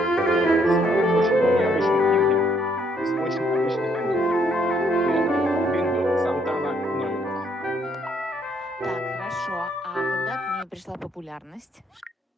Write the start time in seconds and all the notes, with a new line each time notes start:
Already playing: F4
0.17 G2 G4
0.26 F2 F4
0.45 E2 E4
0.63 F2 F3 F4 D5 A5
0.84 A3 A4 F5
0.93 G4
1.02 F3 A4 D5 A5
1.21 A3 A4 F5
1.31 C5
1.40 F#2 F#3 B4 C5 F#5
1.59 A3 A4 D#5
1.79 G2 D4 G4 D5 B5
1.99 B3 B4 G5
2.17 D4 D5 B5
2.38 B3 B4 G5
2.57 D4 D5 B5
2.77 B3 B4 G5
2.97 C3 E4 C5 E5
3.17 C4 E5 G5
3.27 F4
3.35 E4 G4 C5 E5
3.55 C4 E5 G5
3.66 B4
3.74 E4 A4 C5 E5
3.95 C4 E5 G5
4.05 G4
4.13 F2 A3 F4 C5 C6
4.32 C4 A4 A5
4.42 E4
4.51 A3 F4 C5 C6
4.69 C4 A4 A5
4.81 G4
4.89 A3 F4 C5 C6
5.07 C4 E4 A4 A5
5.27 F#2 D4 D5 F#5
5.46 C4 C5 A5
5.56 E4
5.65 D4 F#4 D5 F#5
5.84 C4 C5 A5
5.95 A4
6.03 D4 B4 D5 F#5
6.24 C4 C5 A5
6.34 A4
6.43 G2 E4 A4 E5 C6
6.63 C4 C5 G5
6.84 E4 G4 E5 C6
7.03 C4 C5 G5
7.23 D4 D5 B5
7.43 B3 B4 G5
7.62 C3 E4 G4 G5
7.83 F5
8.03 E5 A5
8.32 D5
8.42 C5
8.80 B2 F4 G4 E5 G5
9.19 D5 B5
9.57 D6
9.94 C3 E4 G4 A5 E6
10.31 G5